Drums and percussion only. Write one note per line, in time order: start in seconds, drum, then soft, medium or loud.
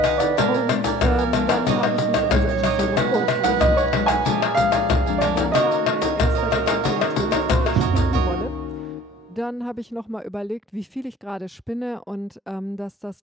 0.04 pandeiro medium
0.04 tamborim medium
0.04 shaker medium
0.20 pandeiro medium
0.20 shaker medium
0.20 surdo soft
0.38 pandeiro medium
0.38 tamborim medium
0.38 shaker medium
0.38 surdo medium
0.54 pandeiro soft
0.54 shaker soft
0.69 pandeiro medium
0.69 tamborim medium
0.69 shaker medium
0.84 pandeiro medium
0.84 shaker medium
0.84 surdo soft
1.01 pandeiro medium
1.01 tamborim medium
1.01 shaker medium
1.01 surdo medium
1.19 pandeiro soft
1.19 shaker soft
1.33 pandeiro medium
1.33 tamborim medium
1.33 shaker medium
1.49 pandeiro medium
1.49 tamborim medium
1.49 shaker medium
1.49 surdo soft
1.67 pandeiro medium
1.67 shaker medium
1.67 surdo medium
1.83 pandeiro soft
1.83 tamborim medium
1.83 shaker soft
1.98 pandeiro medium
1.98 shaker medium
2.14 pandeiro medium
2.14 tamborim medium
2.14 shaker medium
2.14 surdo soft
2.31 pandeiro medium
2.31 tamborim medium
2.31 shaker medium
2.31 surdo loud
2.49 pandeiro soft
2.49 shaker soft
2.64 pandeiro medium
2.64 tamborim medium
2.64 shaker medium
2.79 pandeiro medium
2.79 shaker medium
2.79 surdo soft
2.97 pandeiro medium
2.97 tamborim medium
2.97 shaker medium
2.97 surdo medium
3.14 pandeiro soft
3.14 shaker soft
3.28 pandeiro medium
3.28 tamborim medium
3.28 shaker medium
3.44 pandeiro medium
3.44 shaker medium
3.44 surdo soft
3.61 pandeiro medium
3.61 tamborim medium
3.61 shaker medium
3.61 surdo loud
3.78 pandeiro soft
3.78 shaker soft
3.93 pandeiro medium
3.93 tamborim medium
4.08 pandeiro medium
4.08 tamborim medium
4.08 shaker medium
4.08 surdo soft
4.26 pandeiro medium
4.26 shaker medium
4.26 surdo medium
4.42 pandeiro soft
4.42 tamborim medium
4.42 shaker soft
4.57 pandeiro medium
4.57 shaker medium
4.57 surdo soft
4.72 pandeiro medium
4.72 tamborim medium
4.72 shaker medium
4.72 surdo soft
4.90 pandeiro medium
4.90 tamborim medium
4.90 shaker medium
4.90 surdo loud
5.07 pandeiro soft
5.07 shaker soft
5.22 pandeiro medium
5.22 tamborim medium
5.22 shaker medium
5.37 pandeiro medium
5.37 shaker medium
5.37 surdo soft
5.55 pandeiro medium
5.55 tamborim medium
5.55 shaker medium
5.55 surdo soft
5.72 pandeiro soft
5.72 shaker soft
5.86 pandeiro medium
5.86 tamborim medium
6.02 pandeiro medium
6.02 shaker medium
6.02 surdo soft
6.20 pandeiro medium
6.20 tamborim medium
6.20 shaker medium
6.20 surdo medium
6.37 pandeiro soft
6.37 shaker soft
6.52 pandeiro medium
6.52 tamborim medium
6.67 pandeiro medium
6.67 tamborim medium
6.67 shaker medium
6.67 surdo soft
6.85 pandeiro medium
6.85 shaker medium
6.85 surdo medium
7.01 pandeiro soft
7.01 tamborim medium
7.01 shaker soft
7.16 pandeiro medium
7.16 shaker medium
7.16 surdo soft
7.32 pandeiro medium
7.32 tamborim medium
7.32 shaker medium
7.32 surdo soft
7.50 pandeiro medium
7.50 tamborim medium
7.50 shaker medium
7.50 surdo loud
7.66 pandeiro soft
7.66 tamborim medium
7.66 shaker soft
7.76 surdo medium
7.81 pandeiro medium
7.81 shaker medium
7.87 surdo medium
7.96 pandeiro medium
7.96 shaker medium
7.96 surdo medium
8.14 surdo medium